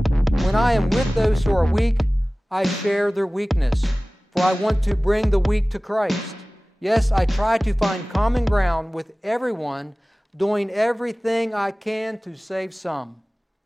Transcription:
<<
  \new Staff \with { instrumentName = "Wobble bass" } { \clef bass \time 4/4 \key ees \dorian \tempo 4 = 139 ees,,4 ees,,8 f,,8 ees,,8 ees,,4 ees,8 | r1 | r1 | r1 |
r1 | r1 | r1 | }
  \new DrumStaff \with { instrumentName = "Drums" } \drummode { \time 4/4 bd8 bd16 sn16 r4 sn8. bd16 r16 bd8. | bd8 bd8 r4 sn4 r4 | bd8 bd16 sn16 r4 sn8. bd16 r16 bd8. | bd8 bd8 r4 sn4 r4 |
bd8 bd16 sn16 r8 bd8 sn8. bd16 r16 bd16 bd8 | r4 r4 r4 r4 | r4 r4 r4 r4 | }
>>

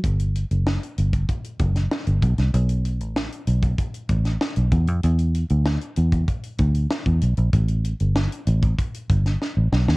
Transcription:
<<
  \new Staff \with { instrumentName = "Fingered electric bass" } { \clef bass \time 4/4 \key e \dorian \tempo 4 = 96 g,,8. fis,,8 r16 g,,8 r8 fis,,8 r16 g,,16 b,,16 c,16 | b,,8. a,,8 r16 b,,8 r8 a,,8 r16 b,,16 e,16 f,16 | e,8. d,8 r16 e,8 r8 d,8 r16 e,16 b,,16 bes,,16 | a,,8. g,,8 r16 a,,8 r8 g,,8 r16 a,,16 b,,16 ees,16 | }
  \new DrumStaff \with { instrumentName = "Drums" } \drummode { \time 4/4 <hh bd>16 hh16 hh16 hh16 sn16 hh16 hh16 <hh bd>16 <hh bd>16 hh16 <hh bd>16 <hh sn>16 sn16 hh16 <hh bd>16 <hh sn>16 | hh16 hh16 hh16 hh16 sn16 hh16 hh16 <hh bd>16 <hh bd>16 hh16 <hh bd>16 <hh sn>16 sn16 hh16 <hh bd>16 hh16 | hh16 hh16 hh16 hh16 sn16 hh16 hh16 <hh bd>16 <hh bd>16 hh16 <hh bd>16 hh16 sn16 <hh bd>16 hh16 hh16 | <hh bd>16 hh16 hh16 hh16 sn16 hh16 hh16 <hh bd>16 <hh bd>16 hh16 <hh bd>16 <hh sn>16 sn8 sn16 sn16 | }
>>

